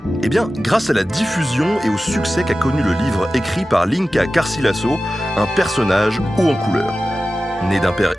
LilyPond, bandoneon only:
\new Staff \with { instrumentName = "Bandoneon" } { \time 4/4 \key f \lydian \tempo 4 = 118 << { r4 d''16 c''8 d''16 e''8 d''8 f''8 a''8 | gis''2. r4 | r4 d''16 c''8 d''16 e''8 d''4 c''8 | b'16 d''8 e''8 c''16 a'2 r8 | } \\ { r2 <a' c''>2 | <b' e''>2. r4 | r2 <g' c''>8 g'4. | f'4. <c' f'>2 r8 | } >> }